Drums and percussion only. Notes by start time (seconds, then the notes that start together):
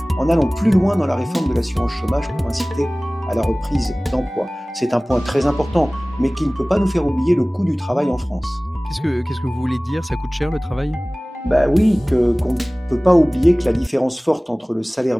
0.10 kick, closed hi-hat
0.31 closed hi-hat
0.42 kick
0.51 closed hi-hat
0.72 kick, cross-stick, closed hi-hat
0.93 closed hi-hat
1.35 snare
1.46 kick
1.56 kick, open hi-hat
1.77 kick, closed hi-hat
2.08 kick, closed hi-hat
2.29 cross-stick
2.39 kick, closed hi-hat
2.50 closed hi-hat
2.60 snare, closed hi-hat
2.71 cross-stick
3.33 closed hi-hat
3.43 kick, closed hi-hat
3.65 closed hi-hat
3.75 kick
3.85 closed hi-hat
4.06 kick, cross-stick, snare, closed hi-hat
11.77 kick, closed hi-hat, crash
12.08 kick, closed hi-hat
12.39 kick, closed hi-hat
12.50 closed hi-hat
12.57 snare, closed hi-hat
12.63 closed hi-hat
13.33 closed hi-hat
13.43 kick, closed hi-hat
13.64 closed hi-hat
13.75 kick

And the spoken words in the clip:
en allant plus loin dans la réforme de l'assurance chômage pour inciter à la reprise d'emploi. C'est un point très important, mais qui ne peut pas nous faire oublier le coût du travail en France. Qu'est-ce que, qu'est-ce que vous voulez dire? Ça coûte cher le travail? Bah oui, que, qu'on ne peut pas oublier que la différence forte entre le salaire